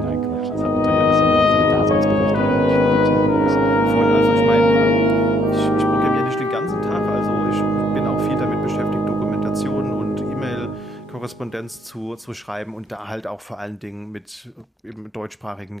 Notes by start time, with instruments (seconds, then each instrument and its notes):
Already playing: tuba G#2, trombone G#3
0.02 french horn section B3
0.52 tuba G#1, trombone D#3, euphonium B3, french horn section D#4, trumpet section D#5
1.43 trombone B2, euphonium G#3, french horn section D#4
1.87 trombone C#3, trumpet section C#5
2.35 trombone D#3, euphonium B3, french horn section C#4, trumpet section B4
2.86 french horn section D#4
3.28 trombone C#3, euphonium C#4, trumpet section A#4
3.32 french horn section D#4
3.78 euphonium A#3
4.28 trombone C#3, french horn section C#4
4.83 french horn section E4
5.40 trombone D#3, euphonium A#3, french horn section D#4, trumpet section G4
6.66 tuba G#1, trombone B2, euphonium G#3, french horn section D#4, trumpet section G#4